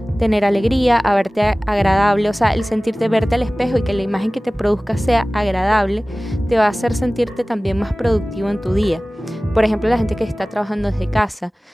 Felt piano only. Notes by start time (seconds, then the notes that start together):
Already playing: C3 F3 G3 A#3 C4 D4
0.46 C3 F3 G3
0.51 A#3 E4
1.78 B2 E3 G3
1.83 A3 D4
2.95 B2 E3 G3
3.00 D4 A4
3.57 B2 E3 G3
3.62 A3 B3
4.89 C3 F3 G3
4.95 A#3 D4
6.07 C3 F3 G3
6.12 A#3 D4
6.68 C3 F3 G3
6.73 A#3 D4
8.01 B2 E3 G3
8.07 A3 D4
9.18 B2 E3 G3
9.24 A3 E4
9.79 B2 E3 G3
9.85 A3 B3
11.13 B2 E3 G3
11.18 A3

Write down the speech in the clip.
tener alegría, a verte agradable, o sea, el sentirte verte al espejo y que la imagen que te produzca sea agradable, te va a hacer sentirte también más productivo en tu día. Por ejemplo, la gente que está trabajando desde casa